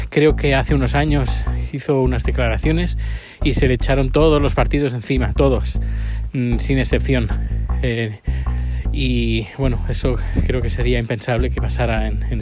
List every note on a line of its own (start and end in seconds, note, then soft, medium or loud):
0.30 0.63 A1 loud
0.69 1.02 B1 medium
1.08 1.25 A1 medium
1.27 1.44 A1 medium
1.47 1.63 B1 loud
2.05 2.22 C2 medium
2.24 2.58 B1 loud
2.63 3.14 A1 loud
3.42 3.75 E1 loud
3.80 4.14 F1 medium
4.19 4.36 E1 medium
4.39 4.55 E1 medium
4.58 4.75 G1 medium
5.16 5.33 C2 medium
5.36 5.69 B1 medium
5.75 6.25 A1 medium
6.52 6.86 A1 loud
6.91 7.25 B1 medium
7.30 7.47 A1 loud
7.50 7.66 A1 medium
7.69 7.85 B1 medium
8.27 8.44 C2 medium
8.46 8.80 B1 medium
8.85 9.36 A1 loud
9.63 9.97 E1 loud
10.03 10.36 F1 medium
10.42 10.58 E1 loud
10.60 10.77 E1 medium
10.80 10.97 G1 medium
11.38 11.55 C2 medium
11.57 11.91 B1 medium
11.97 12.40 A1 medium